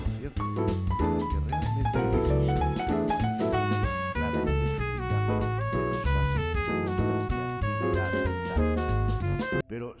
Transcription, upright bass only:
0.05 0.23 A2 loud
0.24 muted upright bass stroke soft
0.36 0.67 G#2 medium
0.68 0.98 F#2 loud
0.99 1.30 E2 medium
1.31 1.61 D2 medium
1.62 1.93 A1 loud
1.94 2.05 B1 loud
2.05 2.14 A1 medium
2.15 2.24 E1 medium
2.25 2.55 C#2 loud
2.55 2.74 D2 loud
2.76 muted upright bass stroke soft
2.87 3.05 E2 loud
3.08 muted upright bass stroke soft
3.20 3.51 A2 loud
3.52 3.82 G#2 loud
3.83 4.14 F#2 medium
4.15 4.46 D#2 medium
4.46 4.77 C#2 medium
4.78 5.09 B1 medium
5.09 5.40 G#1 medium
5.40 5.71 A1 medium
5.72 6.03 B1 medium
6.04 6.35 C#2 medium
6.36 6.66 E2 loud
6.66 6.97 F#2 medium
6.98 7.29 G#2 medium
7.29 7.61 B2 medium
7.61 7.92 G#2 medium
7.93 8.23 F#2 medium
8.24 8.55 F2 medium
8.55 8.87 D#2 medium
8.88 9.19 G#1 medium
9.20 9.38 F#1 medium
9.39 muted upright bass stroke soft
9.52 9.61 C#2 medium

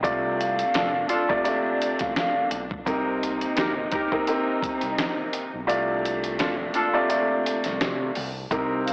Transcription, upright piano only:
0.03 1.18 C3 medium
0.03 1.18 A3 medium
0.03 1.18 F4 medium
0.03 1.19 D5 loud
1.29 1.43 C3 medium
1.29 1.43 A3 medium
1.29 1.43 F4 medium
1.29 1.44 D5 loud
1.44 2.60 C3 medium
1.44 2.60 A3 medium
1.44 2.60 F4 medium
1.44 2.60 D5 loud
2.86 4.01 C3 loud
2.86 4.01 C4 medium
2.86 4.01 D#4 medium
2.86 4.02 A#4 loud
4.12 4.27 C3 medium
4.12 4.27 C4 medium
4.12 4.27 D#4 medium
4.12 4.28 A#4 loud
4.28 5.43 C3 medium
4.28 5.43 C4 medium
4.28 5.43 D#4 medium
4.28 5.43 A#4 loud
5.67 6.83 C3 medium
5.67 6.83 A3 medium
5.67 6.83 F4 medium
5.67 6.83 D5 loud
6.94 7.07 C3 loud
6.94 7.08 A3 medium
6.94 7.08 F4 medium
6.94 7.08 D5 loud
7.09 8.24 C3 medium
7.09 8.24 A3 medium
7.09 8.24 F4 medium
7.09 8.25 D5 loud
8.51 8.93 C3 loud
8.51 8.93 C4 medium
8.51 8.93 D#4 medium
8.51 8.93 A#4 loud

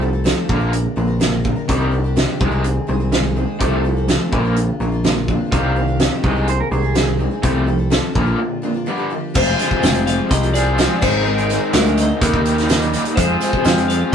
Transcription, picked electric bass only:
0.00 0.32 C2 medium
0.49 0.86 A#1 loud
0.97 1.52 A#1 medium
1.69 2.24 C2 loud
2.41 2.77 C2 loud
2.89 3.44 C2 medium
3.61 4.16 C2 loud
4.33 4.69 A#1 loud
4.80 5.35 A#1 medium
5.52 6.07 C2 loud
6.24 6.60 C2 medium
6.72 7.27 C2 medium
7.43 7.98 C2 loud
8.15 8.34 A#1 medium
9.35 9.53 F1 medium
9.83 10.20 F1 medium
10.31 10.85 C2 medium
11.02 11.57 G#1 medium
11.74 12.10 D2 medium
12.22 12.95 D#2 medium
13.17 13.36 F2 medium
13.65 14.02 F2 medium

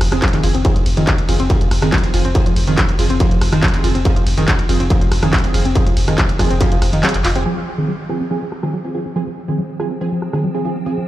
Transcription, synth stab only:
0.12 0.20 F3 medium
0.12 0.20 C4 medium
0.12 0.20 G#4 loud
0.33 0.41 F3 medium
0.33 0.41 C4 medium
0.33 0.41 G#4 medium
0.43 0.52 F3 medium
0.43 0.52 C4 medium
0.43 0.52 G#4 loud
0.65 0.73 F3 loud
0.65 0.73 C4 medium
0.65 0.73 G#4 loud
0.97 1.10 F3 medium
0.97 1.10 C4 medium
0.97 1.10 G#4 medium
1.29 1.42 F3 medium
1.29 1.42 C4 medium
1.29 1.42 G#4 loud
1.50 1.59 F3 medium
1.50 1.59 C4 medium
1.50 1.59 G#4 loud
1.82 1.90 F3 medium
1.82 1.90 C4 medium
1.82 1.90 G#4 medium
2.04 2.11 F3 medium
2.04 2.11 C4 medium
2.04 2.11 G#4 medium
2.14 2.22 F3 medium
2.14 2.22 C4 medium
2.14 2.22 G#4 loud
2.35 2.44 F3 medium
2.35 2.44 C4 medium
2.35 2.44 G#4 loud
2.67 2.80 F3 medium
2.67 2.80 C4 medium
2.67 2.80 G#4 medium
2.99 3.12 F3 medium
2.99 3.12 C4 medium
2.99 3.12 G#4 loud
3.20 3.29 F3 medium
3.20 3.29 C4 medium
3.20 3.29 G#4 loud
3.52 3.60 F3 medium
3.52 3.60 C4 medium
3.52 3.60 G#4 medium
3.74 3.81 F3 medium
3.74 3.82 C4 medium
3.74 3.81 G#4 medium
3.84 3.93 F3 medium
3.84 3.93 C4 medium
3.84 3.93 G#4 loud
4.05 4.14 F3 medium
4.05 4.14 C4 medium
4.05 4.14 G#4 loud
4.38 4.51 F3 medium
4.38 4.51 C4 medium
4.38 4.51 G#4 medium
4.69 4.83 F3 medium
4.69 4.83 C4 medium
4.69 4.83 G#4 loud
4.90 4.99 F3 medium
4.90 4.99 C4 medium
4.90 4.99 G#4 loud
5.23 5.31 F3 medium
5.23 5.31 C4 medium
5.23 5.31 G#4 loud
5.44 5.52 F3 medium
5.44 5.52 C4 medium
5.44 5.52 G#4 medium
5.54 5.63 F3 medium
5.54 5.63 C4 medium
5.54 5.63 G#4 loud
5.76 5.84 F3 loud
5.76 5.84 C4 medium
5.76 5.84 G#4 loud
6.08 6.21 F3 medium
6.08 6.21 C4 medium
6.08 6.21 G#4 medium
6.39 6.53 F3 medium
6.39 6.53 C4 medium
6.39 6.53 G#4 loud
6.61 6.69 F3 medium
6.61 6.69 C4 medium
6.61 6.69 G#4 loud
7.03 7.12 F3 medium
7.03 7.12 C4 medium
7.03 7.12 G#4 loud
7.35 7.43 F3 medium
7.35 7.43 C4 medium
7.35 7.43 G#4 medium
7.46 7.54 F3 medium
7.46 7.54 C4 medium
7.46 7.54 G#4 loud
7.78 7.91 F3 medium
7.78 7.91 C4 medium
7.78 7.91 G#4 medium
8.10 8.23 F3 medium
8.10 8.23 C4 medium
8.10 8.23 G#4 loud
8.31 8.39 F3 medium
8.31 8.39 C4 medium
8.31 8.39 G#4 loud
8.63 8.71 F3 medium
8.63 8.71 C4 medium
8.63 8.71 G#4 medium
8.84 8.92 F3 medium
8.84 8.92 C4 medium
8.84 8.92 G#4 medium
8.95 9.03 F3 medium
8.95 9.03 C4 medium
8.95 9.03 G#4 medium
9.16 9.24 F3 medium
9.16 9.24 C4 medium
9.16 9.24 G#4 loud
9.48 9.61 F3 medium
9.48 9.61 C4 medium
9.48 9.61 G#4 medium
9.80 9.93 F3 medium
9.80 9.93 C4 medium
9.80 9.93 G#4 medium
10.01 10.10 F3 medium
10.01 10.10 C4 medium
10.01 10.10 G#4 loud
10.33 10.41 F3 medium
10.33 10.41 C4 medium
10.33 10.41 G#4 medium
10.54 10.62 F3 medium
10.54 10.62 C4 medium
10.54 10.62 G#4 medium
10.65 10.73 F3 medium
10.65 10.73 C4 medium
10.65 10.73 G#4 medium
10.86 10.95 F3 loud
10.86 10.95 C4 medium
10.86 10.95 G#4 loud

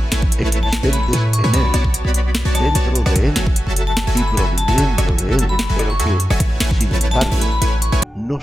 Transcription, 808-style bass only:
0.12 0.40 A1 loud
0.43 0.81 A1 loud
0.83 1.11 A1 loud
1.13 1.42 A2 medium
1.44 1.52 A2 loud
1.54 1.72 B1 loud
1.74 2.03 B1 medium
2.05 2.43 B1 medium
2.45 2.73 B1 loud
2.75 3.04 B1 loud
3.06 3.17 B1 loud
3.16 3.34 F#1 loud
3.36 3.65 F#1 medium
3.67 4.05 F#1 loud
4.07 4.35 F#1 loud
4.37 4.66 F#1 loud
4.68 4.76 F#1 medium
4.78 4.96 F#1 loud
4.98 5.27 F#1 loud
5.29 5.67 F#1 loud
5.70 6.01 F#1 medium
6.00 6.28 F#2 loud
6.30 6.38 F#1 loud
6.40 6.58 A1 medium
6.60 6.89 A1 loud
6.91 7.30 A1 loud
7.32 7.60 A1 loud
7.62 7.90 A1 loud
7.92 8.00 A1 loud

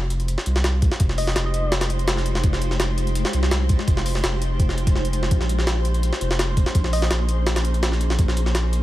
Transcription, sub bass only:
0.00 0.36 F1 loud
0.46 0.90 C2 medium
1.00 1.35 F1 loud
1.36 2.43 F1 medium
2.44 3.24 F1 loud
3.34 3.78 C2 medium
3.88 4.22 F1 loud
4.23 4.95 F1 medium
4.95 5.30 F1 medium
5.31 6.11 A#1 loud
6.21 6.65 F1 medium
6.75 7.10 A#1 loud
7.11 8.17 A#1 medium
8.19 8.83 A#1 loud

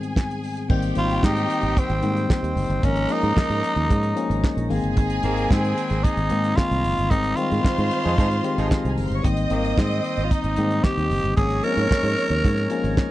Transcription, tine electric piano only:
0.00 0.72 G#2 medium
0.00 0.69 D#3 medium
0.00 0.70 G3 medium
0.00 0.71 G#3 medium
0.00 0.72 B3 medium
0.00 0.70 C4 medium
0.69 0.89 D#3 medium
0.69 0.90 G3 medium
0.69 0.90 A#3 medium
0.69 0.90 C4 loud
0.96 1.76 D#3 medium
0.96 1.76 G3 medium
0.96 1.76 A#3 medium
0.96 1.77 C4 medium
2.02 2.63 D#3 medium
2.02 2.63 G3 medium
2.02 2.63 A#3 medium
2.02 2.63 C4 medium
2.83 3.03 F3 medium
2.83 3.03 G#3 medium
2.83 3.03 A#3 medium
2.83 3.04 C#4 medium
3.09 3.90 F3 medium
3.09 3.90 G#3 medium
3.09 3.90 A#3 medium
3.09 3.90 C#4 medium
4.15 4.70 F3 medium
4.15 4.68 G#3 medium
4.15 4.69 A#3 medium
4.15 4.70 C#4 medium
4.69 5.13 D#3 medium
4.69 5.13 G#3 medium
4.69 5.13 A#3 medium
4.69 5.13 C4 loud
5.23 6.03 D#3 medium
5.23 6.04 G#3 medium
5.23 6.04 A#3 medium
5.23 6.04 C4 medium
6.29 6.90 D#3 medium
6.29 6.90 G#3 medium
6.29 6.90 A#3 medium
6.29 6.91 C4 medium
7.10 7.30 D#3 medium
7.10 7.31 G3 medium
7.10 7.31 G#3 medium
7.10 7.31 C4 medium
7.37 8.17 D#3 medium
7.37 8.17 G3 medium
7.37 8.17 G#3 medium
7.37 8.18 C4 medium
8.43 9.04 D#3 medium
8.43 9.04 G#3 medium
8.43 9.04 C4 loud
8.43 9.04 G4 medium
9.23 9.44 D#3 medium
9.23 9.44 G3 medium
9.23 9.44 A#3 medium
9.23 9.44 C4 medium
9.50 10.30 D#3 medium
9.50 10.30 G3 medium
9.50 10.30 A#3 medium
9.50 10.31 C4 medium
10.57 11.17 D#3 medium
10.57 11.17 G3 medium
10.57 11.17 A#3 medium
10.57 11.18 C4 medium
11.37 11.57 F3 medium
11.37 11.58 G#3 medium
11.37 11.58 A#3 medium
11.37 11.58 C#4 medium
11.64 12.44 F3 medium
11.64 12.44 G#3 medium
11.64 12.44 A#3 medium
11.64 11.71 C4 medium
11.72 12.48 C#4 medium
12.70 13.10 F3 loud
12.70 13.10 G#3 medium
12.70 13.10 A#3 medium
12.70 13.10 C#4 loud

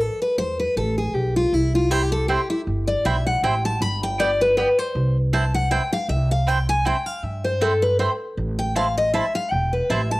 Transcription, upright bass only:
0.38 0.66 E2 medium
0.76 1.09 A1 medium
1.15 1.47 B1 medium
1.53 2.35 C2 medium
2.67 2.95 G1 medium
3.05 3.37 B1 medium
3.42 3.75 A1 medium
3.81 4.63 G1 loud
4.95 5.78 C2 medium
6.08 6.91 C2 medium
7.23 8.06 G2 medium
8.37 9.20 A1 medium
9.52 9.80 E1 medium
9.90 10.19 A1 medium

